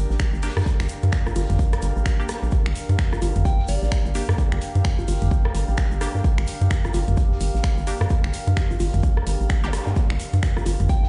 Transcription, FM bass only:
0.10 0.17 A1 medium
0.34 0.50 G1 loud
0.57 0.64 G2 medium
0.80 0.87 G1 loud
1.03 1.10 G2 medium
1.27 1.34 A1 medium
1.36 1.46 G1 loud
1.50 1.57 G1 loud
1.82 1.93 G1 medium
1.96 2.03 A1 medium
2.43 2.50 A#1 medium
2.66 2.73 G1 loud
2.89 2.96 G2 medium
3.13 3.20 A1 medium
3.22 3.32 G1 medium
3.36 3.43 G1 loud
3.68 3.79 G1 medium
3.82 3.89 A1 medium
4.06 4.22 G1 loud
4.29 4.36 G2 medium
4.52 4.59 G1 loud
4.75 4.82 G2 medium
4.99 5.06 A1 medium
5.08 5.18 G1 medium
5.22 5.29 G1 loud
5.55 5.65 G1 medium
5.68 5.75 A1 medium
5.92 6.08 G1 loud
6.15 6.22 G2 medium
6.38 6.45 G1 loud
6.61 6.68 G2 medium
6.85 6.92 A1 medium
6.94 7.04 G1 loud
7.08 7.15 G1 loud
7.41 7.51 G1 medium
7.54 7.61 A1 medium
7.78 7.94 G1 loud
8.01 8.08 G2 medium
8.24 8.31 G1 loud
8.47 8.54 G2 medium
8.71 8.78 A1 medium
8.80 8.90 G1 loud
8.94 9.01 G1 loud
9.27 9.37 G1 medium
9.40 9.47 A1 medium
9.64 9.80 G1 loud
9.87 9.94 G2 medium
10.10 10.17 G1 loud
10.33 10.40 G2 medium
10.57 10.64 A1 medium
10.66 10.76 G1 medium
10.80 10.87 G1 loud

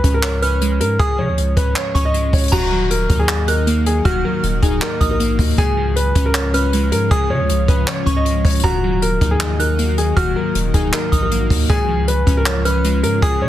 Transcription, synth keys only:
0.00 0.42 C#3 medium
0.00 0.61 F3 medium
0.00 0.41 C#4 medium
0.23 1.19 C#5 loud
0.43 1.38 C#4 medium
0.62 1.57 G#3 medium
1.00 1.95 C#3 medium
1.18 2.14 F3 medium
1.57 1.93 C#4 medium
1.76 2.52 C#5 loud
1.94 2.52 C#4 loud
2.14 2.52 G#3 medium
2.52 3.48 D#3 loud
2.72 3.67 F#3 medium
3.10 3.47 D#4 medium
3.29 4.24 D#5 loud
3.48 4.44 D#4 medium
3.67 4.62 A#3 medium
4.05 5.01 D#3 loud
4.25 5.20 F#3 medium
4.63 5.00 D#4 medium
4.82 5.58 D#5 loud
5.01 5.58 D#4 medium
5.20 5.58 A#3 medium
5.58 6.53 C#3 loud
5.77 6.73 F3 medium
6.15 6.53 C#4 medium
6.35 7.30 C#5 loud
6.54 7.49 C#4 medium
6.73 7.68 G#3 medium
7.12 8.07 C#3 medium
7.30 8.25 F3 medium
7.68 8.05 C#4 medium
7.87 8.64 C#5 loud
8.06 8.63 C#4 loud
8.25 8.64 G#3 medium
8.64 9.59 D#3 loud
8.84 9.79 F#3 medium
9.21 9.58 D#4 medium
9.41 10.36 D#5 loud
9.60 10.55 D#4 medium
9.79 10.74 A#3 loud
10.16 11.12 D#3 loud
10.36 11.31 F#3 medium
10.74 11.11 D#4 medium
10.93 11.70 D#5 loud
11.13 11.70 D#4 medium
11.31 11.70 A#3 medium
11.69 12.65 C#3 loud
11.89 12.84 F3 medium
12.26 12.64 C#4 medium
12.46 13.42 C#5 loud
12.65 13.48 C#4 medium
12.84 13.48 G#3 medium
13.23 13.48 C#3 medium
13.41 13.48 F3 medium

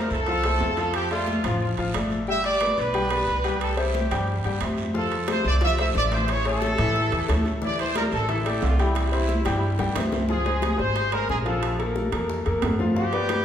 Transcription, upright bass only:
0.10 0.57 C2 loud
0.61 1.38 F2 medium
1.44 1.75 A1 medium
1.77 1.93 A1 medium
1.94 2.72 G1 medium
2.78 3.24 B1 medium
3.28 4.06 C2 medium
4.11 4.42 G2 loud
4.45 4.60 G2 medium
4.61 5.39 F2 medium
5.45 5.91 C2 loud
5.95 6.73 A1 medium
6.79 7.09 A2 loud
7.12 7.27 E2 medium
7.29 8.06 D2 medium
8.12 8.59 A1 medium
8.63 9.40 C2 medium
9.46 9.77 G2 loud
9.80 9.95 D2 medium
9.96 10.74 C#2 medium
10.79 11.26 G#1 medium
11.29 12.07 A#1 medium
12.13 12.44 F2 loud
12.46 12.62 F2 medium
12.63 13.41 G2 medium

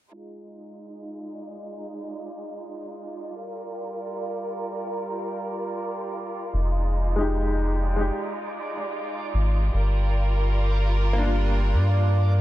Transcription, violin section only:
0.13 3.31 G#3 medium
0.13 3.31 D#4 medium
0.13 9.70 F4 medium
3.34 6.50 G3 medium
3.34 6.50 A#4 medium
6.53 9.71 G#3 medium
6.53 9.70 D#4 medium
9.74 12.41 G3 medium
9.74 12.41 F4 medium
9.74 12.41 A#4 medium

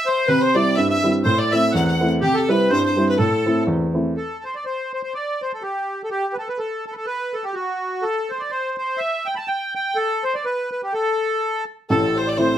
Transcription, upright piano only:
0.28 0.75 C3 medium
0.55 0.94 G3 soft
0.55 0.94 C4 soft
0.55 0.94 E4 medium
0.77 1.24 G2 medium
1.03 1.21 G3 medium
1.03 1.21 C4 soft
1.03 1.21 E4 medium
1.25 1.72 A2 medium
1.52 1.91 A3 medium
1.52 1.91 C4 soft
1.52 1.92 E4 medium
1.74 2.21 E2 medium
2.00 2.17 A3 soft
2.00 2.18 C4 soft
2.00 2.18 E4 medium
2.22 2.69 C3 medium
2.49 2.88 G3 medium
2.49 2.88 C4 soft
2.49 2.88 E4 medium
2.71 3.17 G2 medium
2.97 3.14 G3 soft
2.97 3.14 C4 soft
2.97 3.15 E4 soft
3.19 3.66 A2 medium
3.45 3.84 A3 soft
3.45 3.85 C4 soft
3.45 3.85 E4 medium
3.67 4.14 E2 medium
3.94 4.11 A3 soft
3.94 4.11 C4 soft
3.94 4.11 E4 soft
11.90 12.57 A1 medium
11.90 12.57 A2 medium
12.37 12.57 A3 soft
12.37 12.57 C4 soft
12.37 12.57 E4 medium

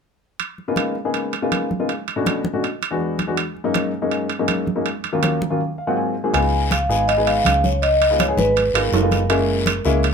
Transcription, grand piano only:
0.68 0.94 C#3 medium
0.68 0.94 G#3 medium
0.68 0.94 A#3 medium
0.68 0.94 B3 medium
0.68 0.94 D#4 medium
0.68 0.94 F4 medium
1.05 1.31 C#3 medium
1.05 1.31 G#3 medium
1.05 1.31 A#3 medium
1.05 1.31 B3 medium
1.05 1.31 D#4 medium
1.05 1.31 G#4 medium
1.42 1.68 C#3 medium
1.42 1.68 G#3 medium
1.42 1.68 A#3 medium
1.42 1.68 B3 medium
1.42 1.68 D#4 medium
1.42 1.68 F4 medium
1.79 1.89 C#3 medium
1.79 1.89 G#3 medium
1.79 1.89 A#3 medium
1.79 1.89 B3 medium
1.79 1.89 D#4 medium
1.79 1.89 F4 medium
2.16 2.42 B2 medium
2.16 2.42 A3 medium
2.16 2.42 C#4 medium
2.16 2.42 D4 medium
2.16 2.42 F#4 medium
2.53 2.63 B2 medium
2.53 2.63 A3 medium
2.53 2.63 C#4 medium
2.53 2.63 D4 medium
2.53 2.63 F#4 medium
2.91 3.17 E2 medium
2.91 3.17 G#3 medium
2.91 3.17 B3 medium
2.91 3.17 D4 medium
2.91 3.17 F#4 medium
3.27 3.37 E2 medium
3.27 3.37 G#3 medium
3.27 3.37 B3 medium
3.27 3.37 D4 medium
3.27 3.37 F#4 medium
3.64 3.91 F#2 medium
3.64 3.91 G#3 medium
3.64 3.91 A#3 medium
3.64 3.91 C#4 medium
3.64 3.91 D#4 medium
4.02 4.28 F#2 medium
4.02 4.28 G#3 medium
4.02 4.28 A#3 medium
4.02 4.28 C#4 medium
4.02 4.28 D#4 medium
4.39 4.65 F#2 medium
4.39 4.65 G#3 medium
4.39 4.65 A#3 medium
4.39 4.65 C#4 medium
4.39 4.65 D#4 medium
4.76 4.85 F#2 medium
4.76 4.85 G#3 medium
4.76 4.85 A#3 medium
4.76 4.85 C#4 medium
4.76 4.86 D#4 medium
5.13 5.39 D#2 medium
5.13 5.39 F#3 medium
5.13 5.39 A#3 medium
5.13 5.39 C#4 medium
5.13 5.39 F4 medium
5.50 5.60 D#2 medium
5.50 5.60 F#3 medium
5.50 5.60 A#3 medium
5.50 5.60 C#4 medium
5.50 5.60 F4 medium
5.78 5.87 F5 medium
5.87 6.13 G#2 medium
5.87 6.13 F#3 medium
5.87 6.13 A#3 medium
5.87 6.13 C4 medium
5.87 6.13 D#4 medium
5.87 6.13 F4 medium
5.87 5.96 F#5 medium
5.97 6.31 G#5 medium
6.24 6.34 G#2 medium
6.24 6.34 F#3 medium
6.24 6.34 A#3 medium
6.24 6.34 C4 medium
6.24 6.32 D#4 medium
6.24 6.34 G#4 medium
6.33 6.72 G#3 medium
6.33 6.72 B3 medium
6.33 6.72 D#4 medium
6.33 6.72 F4 medium
6.89 7.09 G#3 medium
6.89 7.09 B3 medium
6.89 7.09 D#4 medium
6.89 7.09 G#4 medium
7.17 7.69 G#3 medium
7.17 7.69 B3 medium
7.17 7.69 D#4 medium
7.17 7.69 G#4 medium
8.11 8.23 G#3 medium
8.11 8.23 B3 medium
8.11 8.23 D#4 medium
8.11 8.23 F4 medium
8.28 8.61 G#3 medium
8.28 8.61 B3 medium
8.28 8.61 D#4 medium
8.28 8.61 G#4 medium
8.75 8.94 G#3 medium
8.75 8.94 B3 medium
8.75 8.94 D#4 medium
8.75 8.94 F4 medium
9.02 9.22 G#3 medium
9.02 9.22 B3 medium
9.02 9.22 D#4 medium
9.02 9.22 F4 medium
9.30 9.69 G#3 medium
9.30 9.69 A#3 medium
9.30 9.69 C#4 medium
9.30 9.69 E4 loud
9.85 10.05 G#3 medium
9.85 10.05 A#3 medium
9.85 10.05 C#4 medium
9.85 10.05 E4 loud

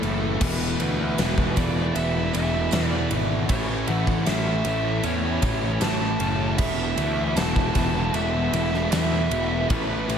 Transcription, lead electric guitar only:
0.00 0.44 A4 medium
0.42 1.53 B4 loud
1.57 1.97 D5 loud
1.95 2.31 E5 loud
2.34 2.87 E5 loud
2.87 3.07 D5 loud
3.50 3.90 C#5 loud
3.88 4.27 F#5 loud
4.28 5.07 E5 medium
5.05 5.84 C#5 loud
5.81 6.61 A5 loud
6.58 7.38 E5 loud
7.36 8.17 A5 loud
8.15 8.91 E5 loud
8.92 9.66 E5 medium
9.69 10.18 B4 loud

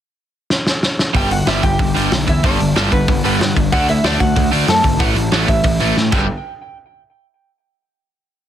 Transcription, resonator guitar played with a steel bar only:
1.16 1.30 G4 medium
1.16 1.31 G5 loud
1.31 1.46 F#4 medium
1.31 1.46 F#5 medium
1.48 1.63 E4 medium
1.48 1.64 E5 medium
1.63 2.23 G4 medium
1.63 2.30 G5 medium
2.29 2.43 E4 medium
2.29 2.45 E5 medium
2.45 2.89 D4 medium
2.45 2.90 D5 medium
2.92 3.22 B3 medium
2.92 3.24 B4 medium
3.25 3.55 B3 medium
3.25 3.54 B4 medium
3.72 3.88 F#4 medium
3.72 3.89 F#5 loud
3.90 4.04 E4 medium
3.90 4.05 E5 medium
4.05 4.20 D4 medium
4.05 4.21 D5 medium
4.20 4.50 F#4 medium
4.20 4.50 F#5 medium
4.69 4.99 A4 medium
4.69 5.02 A5 medium
5.00 5.46 F#4 medium
5.00 5.48 F#5 loud
5.49 6.09 E4 medium
5.49 6.09 E5 medium
6.13 6.28 G5 medium

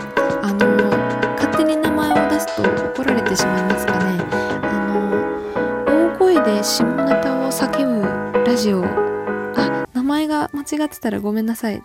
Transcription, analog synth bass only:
0.61 0.87 B1 loud
0.92 1.34 B1 loud
1.85 2.37 E2 loud
3.08 3.35 G#1 loud
3.39 3.54 G#1 loud
3.70 3.85 C#2 loud
3.88 3.99 B1 medium
4.19 4.30 G#1 medium
4.50 4.61 G#1 medium
4.63 5.52 C#2 medium
5.56 6.75 B1 medium
6.79 7.99 E2 medium
8.03 9.54 G#1 medium
9.58 9.85 C#2 medium

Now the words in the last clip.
あの勝手に名前を出すと怒られてしまいますかね。あの大声で下ネタを叫ぶラジオあ名前が間違ってたらごめんなさい。